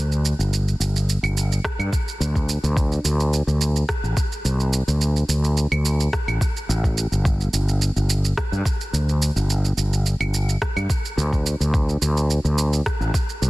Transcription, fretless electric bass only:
0.00 0.32 D2 medium
0.39 0.74 G1 medium
0.80 1.16 G1 medium
1.23 1.58 G1 medium
1.79 1.89 G2 medium
2.20 2.57 D2 medium
2.63 2.99 D2 medium
3.04 3.41 D2 medium
3.47 3.83 D2 medium
4.04 4.13 A1 medium
4.45 4.81 C2 medium
4.88 5.23 D2 medium
5.29 5.65 D2 medium
5.72 6.07 D2 medium
6.28 6.37 A1 medium
6.69 7.05 A1 loud
7.12 7.47 G1 loud
7.53 7.89 G1 medium
7.96 8.31 G1 medium
8.52 8.62 G2 medium
8.93 9.29 D2 medium
9.36 9.71 G1 medium
9.77 10.14 G1 medium
10.20 10.56 G1 medium
10.76 10.86 G2 medium
11.18 11.54 D2 loud
11.60 11.96 D2 medium
12.02 12.38 D2 medium
12.45 12.80 D2 medium
13.00 13.10 A1 medium
13.42 13.49 C2 medium

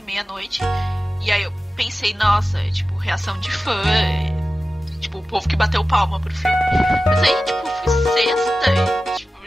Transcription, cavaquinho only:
0.59 3.79 F#4 medium
0.59 3.80 A#4 medium
0.59 3.22 C#5 medium
3.24 3.43 C#5 medium
3.45 3.63 D#5 medium
3.65 3.84 F5 medium
3.83 7.02 D#4 medium
3.83 7.03 F#4 medium
3.87 7.04 A#4 medium
7.16 7.22 F#4 medium
7.16 7.23 A#4 medium
7.16 7.23 C#5 medium
7.26 7.38 F#4 medium
7.26 7.39 A#4 medium
7.26 7.39 C5 medium
7.47 7.59 F#4 medium
7.47 7.59 A#4 medium
7.47 7.60 D#5 medium
7.65 7.90 F#4 medium
7.65 7.91 A#4 medium
7.65 7.91 D#5 medium
8.05 8.18 F#4 medium
8.05 8.19 A#4 medium
8.05 8.19 D#5 medium
8.26 8.32 F#4 medium
8.26 8.33 A#4 medium
8.26 8.33 C#5 medium
8.36 8.42 F#4 medium
8.36 8.43 A#4 medium
8.36 8.43 C#5 medium
8.45 8.64 F#4 medium
8.45 8.65 A#4 medium
8.45 8.65 C#5 medium
8.76 8.82 F#4 medium
8.76 8.83 A#4 medium
8.76 8.83 D#5 medium
8.86 8.99 F#4 medium
8.86 8.99 A#4 medium
8.86 8.99 C#5 medium
9.06 9.17 F#4 medium
9.06 9.17 A#4 medium
9.06 9.17 C#5 medium

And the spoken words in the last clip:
meia-noite, e aí eu pensei, nossa, é, tipo, reação de fã, é, tipo, o povo que bateu palma pro filme. Mas aí, tipo, fui sexta e tipo,